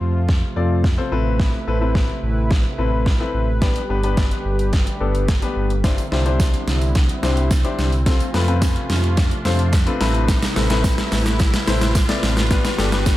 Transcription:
Already playing: C3 F3 A3 C4 F4 A4 C5, riser
0.01 F2
0.29 kick, snare
0.56 F2 C4 F4 A4 D5
0.84 kick, snare
0.98 C4 F4 A4 C5
1.12 A1 C4 E4 A4 B4
1.40 kick, snare
1.67 A1 C4 E4 A4 B4
1.81 C4 E4 A4 B4
1.95 kick, snare
2.23 A1
2.51 kick, snare
2.78 A1 C4 E4 A4 B4
3.06 kick, snare
3.20 C4 E4 A4 B4
3.34 A1
3.62 D3 G3 B3 D4 G4 B4, kick, snare, closed hi-hat
3.76 closed hi-hat
3.90 G1 B3 D4 G4 B4
4.03 B3 D4 G4 B4, closed hi-hat
4.17 kick, snare, closed hi-hat
4.31 closed hi-hat
4.45 G1
4.59 closed hi-hat
4.73 kick, snare, closed hi-hat
4.87 closed hi-hat
5.00 G1 B3 D4 G4 A4
5.15 closed hi-hat
5.28 kick, snare, closed hi-hat
5.42 B3 D4 G4 B4, closed hi-hat
5.56 G1
5.70 closed hi-hat
5.84 G3 C4 D4 E4 G4 C5, kick, snare, closed hi-hat, tambourine
5.98 closed hi-hat, tambourine
6.12 C2 D4 E4 G4 C5, snare
6.25 D4 E4 G4 C5, closed hi-hat
6.40 kick, snare, closed hi-hat, tambourine
6.54 closed hi-hat
6.67 C2, snare, tambourine
6.81 closed hi-hat, tambourine
6.95 kick, snare, closed hi-hat, tambourine
7.09 closed hi-hat
7.23 C2 D4 E4 G4 C5, snare, tambourine
7.37 closed hi-hat, tambourine
7.51 kick, snare, closed hi-hat, tambourine
7.64 D4 E4 G4 C5, closed hi-hat
7.79 C2, snare, tambourine
7.92 closed hi-hat, tambourine
8.06 C3 F3 A3 C4 F4 A4 C5, kick, snare, closed hi-hat, tambourine
8.20 closed hi-hat, tambourine
8.34 F2 C4 F4 A4 B4, snare, open hi-hat
8.48 C4 F4 A4 B4, closed hi-hat
8.62 kick, snare, closed hi-hat, tambourine
8.76 closed hi-hat
8.90 F2, snare, open hi-hat, tambourine
9.04 closed hi-hat
9.17 kick, snare, closed hi-hat, tambourine
9.31 closed hi-hat
9.45 F2 C4 F4 A4 C5, snare, open hi-hat, tambourine
9.59 closed hi-hat
9.73 kick, snare, closed hi-hat, tambourine
9.87 C4 F4 A4 B4, closed hi-hat
10.01 A1 C4 E4 A4 B4, snare, open hi-hat, tambourine
10.15 closed hi-hat
10.28 kick, snare, closed hi-hat, tambourine, shaker
10.42 snare, closed hi-hat, tambourine, shaker
10.56 A1 C4 E4 A4 B4, snare, open hi-hat, shaker
10.70 C4 E4 A4 B4, snare, closed hi-hat, tambourine, shaker
10.84 kick, snare, closed hi-hat, tambourine, shaker
10.98 snare, closed hi-hat, shaker
11.12 A1, snare, open hi-hat, tambourine, shaker
11.26 snare, closed hi-hat, shaker
11.39 kick, snare, closed hi-hat, tambourine, shaker
11.54 snare, closed hi-hat, shaker
11.67 A1 C4 E4 A4 C5, snare, open hi-hat, tambourine, shaker
11.81 snare, closed hi-hat, tambourine, shaker
11.95 kick, snare, closed hi-hat, tambourine, shaker
12.09 C4 E4 A4 D5, snare, closed hi-hat, shaker
12.23 A1, snare, open hi-hat, tambourine, shaker
12.37 snare, closed hi-hat, shaker
12.51 D3 G3 B3 D4 G4 B4, kick, snare, closed hi-hat, tambourine, shaker
12.65 snare, closed hi-hat, tambourine, shaker
12.78 G1 B3 D4 G4 A4, snare, open hi-hat, shaker
12.92 B3 D4 G4 B4, snare, closed hi-hat, shaker
13.06 kick, snare, closed hi-hat, tambourine, shaker

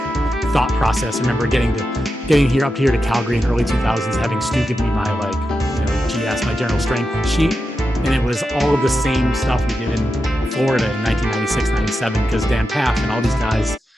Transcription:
Already playing: G3 A3 D4 E4
0.05 D2
0.15 D2, kick, closed hi-hat
0.32 G4, closed hi-hat
0.42 G3 A3 D4 E4, kick, closed hi-hat
0.69 C4 E4 G4 A4, kick, closed hi-hat
0.86 kick, closed hi-hat
0.96 snare, closed hi-hat
1.13 G3 A3 D4 E4
1.24 C2 C4 E4 G4 A4, closed hi-hat
1.40 C#2, closed hi-hat
1.51 D2 C4 D4 F4 A4, kick, closed hi-hat
1.67 F3 A3 C4 E4
1.78 C4 D4 F4 A4, closed hi-hat
1.95 C2, closed hi-hat
2.06 snare, closed hi-hat
2.23 G1
2.33 G1 F3 A3 B3 E4, kick, snare, closed hi-hat
2.50 closed hi-hat
2.60 closed hi-hat
2.87 F3 A3 B3 E4 F4 G4 A4, kick, closed hi-hat
3.04 closed hi-hat
3.14 snare, closed hi-hat
3.32 A1
3.42 A#1, kick, closed hi-hat
3.58 B1 F3 A3 B3 E4, closed hi-hat
3.69 C2 C4 E4 G4 A4, kick, closed hi-hat, high tom
3.86 high tom
3.96 C4 E4 G4 A4, closed hi-hat
4.13 C2 G3 A3 D4 E4, closed hi-hat, high tom
4.24 E4, closed hi-hat, mid tom
4.41 D2
4.51 D2 D4, open hi-hat, mid tom
4.68 closed hi-hat, mid tom
4.78 G3 A3 D4 E4 G4, kick, closed hi-hat
4.95 mid tom
5.05 C4 E4 G4 A4, closed hi-hat, mid tom
5.22 closed hi-hat
5.33 closed hi-hat, floor tom
5.49 G3 A3 D4 G4, floor tom
5.60 C2 C4 E4 G4 A4, floor tom, open hi-hat
5.77 C#2, closed hi-hat, floor tom
5.87 D2 C4 D4 F4 A4, kick, closed hi-hat, crash
6.04 F3 A3 C4 E4
6.14 D4, closed hi-hat
6.31 C2 C4 D4 F4 A4, closed hi-hat
6.42 C2 F4, snare, closed hi-hat
6.69 G1 F3 A3 B3 E4, kick, snare, closed hi-hat
6.86 B3 E4 F4 G4 A4, closed hi-hat
6.97 closed hi-hat
7.13 A1 B3 E4 F4 A4
7.24 F3 A3 B3 C#4, kick, closed hi-hat
7.31 D4
7.40 G1, closed hi-hat
7.51 snare, closed hi-hat
7.78 A1 B3 E4 F4 A4, kick, closed hi-hat
7.95 B1 F3 A3 B3 E4, closed hi-hat
8.06 C2 C4 E4 G4 A4, kick, closed hi-hat, tambourine
8.33 D4, closed hi-hat, tambourine
8.49 C2 C4 E4 G4 A4, closed hi-hat
8.60 C2 G3 A3 D4 E4, snare, closed hi-hat, tambourine
8.87 C3, kick, closed hi-hat, tambourine
9.04 C4 E4 G4 A4, closed hi-hat
9.15 A2 G3 A3 D4 E4, kick, closed hi-hat, tambourine
9.31 C4 E4 G4 A4
9.42 C3, kick, closed hi-hat, tambourine
9.59 kick, closed hi-hat
9.69 snare, closed hi-hat, tambourine
9.86 C2 G3 A3 D4 E4
9.97 C2, closed hi-hat
10.14 C#2, closed hi-hat
10.24 D2 C4 D4 F4 A4, kick, closed hi-hat, tambourine
10.40 F3 A3 C4 E4
10.51 D4, closed hi-hat, tambourine
10.68 C2 C4 D4 F4 A4, closed hi-hat
10.79 C2 F4, snare, closed hi-hat, tambourine
11.06 G1 F3 A3 B3 E4, kick, snare, closed hi-hat, tambourine
11.22 B3 E4 F4 G4 A4, closed hi-hat
11.33 closed hi-hat, tambourine
11.49 A1 B3 E4 F4 A4
11.60 F3 A3 B3 E4, kick, closed hi-hat, tambourine
11.77 G1, closed hi-hat
11.87 snare, closed hi-hat, tambourine
12.15 A1 B3 E4 F4 A4, kick, closed hi-hat
12.31 B1 F3 A3 B3 E4, closed hi-hat
12.42 C2 C4 E4 G4 A4, kick, closed hi-hat, tambourine
12.69 G4, closed hi-hat, tambourine
12.86 C2 C4 E4 F4 G4 A4, kick, closed hi-hat
12.96 C2 G3 A3 D4 E4, snare, closed hi-hat, tambourine
13.20 F4, kick, open hi-hat, tambourine
13.24 C3 E4
13.40 C4 E4 G4 A4, closed hi-hat
13.51 A2 G3 A3 D4 D#4, kick, closed hi-hat, tambourine
13.59 E4
13.67 C4 E4 G4 A4

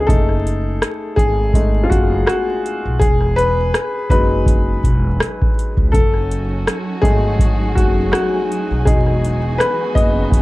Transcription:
Already playing: C#2
0.00 G#4
0.07 F#1 A3 D#4 G#4 A4, kick, closed hi-hat
0.29 cross-stick
0.47 closed hi-hat
0.82 cross-stick, closed hi-hat
1.16 G#1 G#4, kick, closed hi-hat
1.53 G#3 A3 D#4, kick, closed hi-hat
1.83 F4
1.90 F#1 F#4, kick, closed hi-hat
2.26 F#4, cross-stick, closed hi-hat
2.66 closed hi-hat
2.85 B1
2.99 E1 G#4, kick, closed hi-hat
3.21 cross-stick
3.36 B4, closed hi-hat
3.74 cross-stick, closed hi-hat
4.10 F#1 F#3 G#3 D#4 B4, kick, closed hi-hat
4.46 kick, closed hi-hat
4.84 E1, kick, closed hi-hat
5.20 cross-stick, closed hi-hat
5.42 kick
5.59 closed hi-hat
5.77 C#2, kick
5.92 F#1 F#3 C#4 D#4 F#4 A4 G#5, kick, closed hi-hat
6.14 cross-stick
6.31 closed hi-hat
6.67 cross-stick, closed hi-hat
7.02 G#1 G#3 A3 D#4 G#4, kick, closed hi-hat
7.39 kick, closed hi-hat
7.75 F#1 F#4, kick, closed hi-hat
8.12 F#4, cross-stick, closed hi-hat
8.52 closed hi-hat
8.71 B1
8.85 E1 E3 F#3 G#3 B3 D#4 F#4 G#4, kick, closed hi-hat
9.07 cross-stick
9.24 closed hi-hat
9.58 B4, cross-stick, closed hi-hat
9.95 F#1 D#5, kick, closed hi-hat
10.32 kick, closed hi-hat

